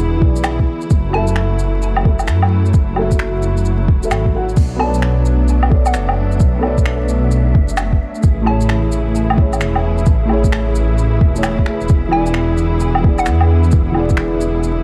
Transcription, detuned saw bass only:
Already playing: E1
0.22 B1
0.91 F#1
2.28 F#2
2.74 F#1
3.88 E1
4.11 G#1
4.57 B1
5.94 F#1
6.40 B1
7.55 F#1
8.24 A1
9.60 E1
10.07 A1
11.21 E1
11.81 E1
11.90 E1
13.27 E2
13.73 E1

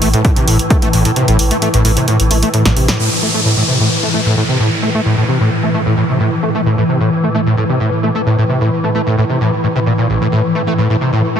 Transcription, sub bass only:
0.02 A1
0.36 A1
0.47 A1
0.82 A1
0.93 A1
1.28 A1
1.39 A1
1.74 A1
1.85 A1
2.20 A1
2.31 A1
2.65 A1
2.76 A1

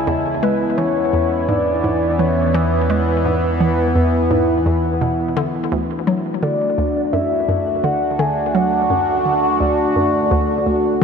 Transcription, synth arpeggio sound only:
0.07 E2
0.43 G#3
0.78 E3
1.13 E2
1.49 G#2
1.84 G#2
2.19 E3
2.54 E3
2.90 G#3
3.25 G#2
3.60 E3
3.95 E2
4.31 G#2
4.66 E2
5.01 B2
5.37 D3
5.72 D2
6.07 F#3
6.42 D3
6.78 D2
7.13 F#2
7.49 F#2
7.84 D3
8.19 D3
8.55 F#3
8.90 F#2
9.25 D3
9.61 D2
9.96 F#2
10.31 D2
10.66 D2

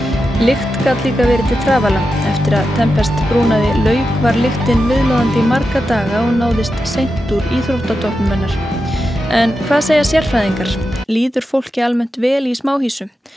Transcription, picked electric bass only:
Already playing: C3
0.13 C2
0.34 C2
0.57 C2
0.79 C2
1.23 C2
1.45 C2
1.68 F#1
1.89 G1
2.11 G1
2.33 G1
2.55 G1
2.98 G1
3.20 G1
3.42 G2
3.65 G1
3.86 G1
4.08 G1
4.31 G1
4.74 G1
4.96 G1
5.19 G2
5.41 D2
5.62 E1
5.85 E1
6.08 E2
6.29 E1
6.51 E1
6.95 E1
7.17 E1
7.40 E1
7.61 E1
7.83 E2
8.06 E1
8.27 E1
8.72 E1
8.94 E1
9.16 B1
9.38 B1
9.60 B2
9.83 B1
10.05 B1
10.49 B1
10.70 B1
10.92 B1

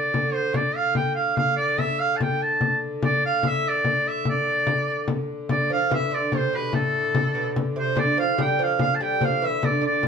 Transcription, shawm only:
Already playing: D5
0.33 C5
0.56 D5
0.76 F5
0.96 G5
1.15 F5
1.37 F5
1.57 D5
1.80 E5
2.00 F5
2.16 A5
2.22 G5
2.43 A5
3.04 D5
3.26 F5
3.47 E5
3.68 D5
4.08 E5
4.30 D5
5.50 D5
5.73 F5
5.94 E5
6.15 D5
6.36 C5
6.56 B4
6.75 A4
7.78 C5
7.99 D5
8.19 F5
8.41 G5
8.63 F5
8.82 F5
8.95 A5
9.02 G5
9.25 F5
9.45 E5
9.65 D5
9.86 D5

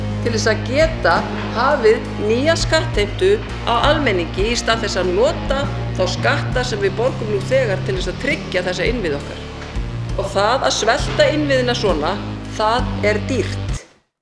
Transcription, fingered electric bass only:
Already playing: G#1
0.82 A#1
1.16 G#1
2.60 A#1
2.94 G#1
3.50 A#1
3.84 A#1
4.39 A#1
5.28 G#1
5.63 A#1
6.18 A#1
6.52 C1
7.97 D#1
8.87 D1
9.76 A#1
11.00 C1
11.89 G#1
12.79 G1
13.69 C1

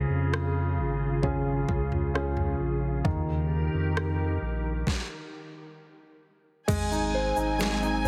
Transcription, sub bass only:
0.10 F2
0.78 G#1
1.69 C#2
2.60 A#1
3.05 D#2
3.74 F2
4.41 A#1
6.68 G#1
7.37 G#1

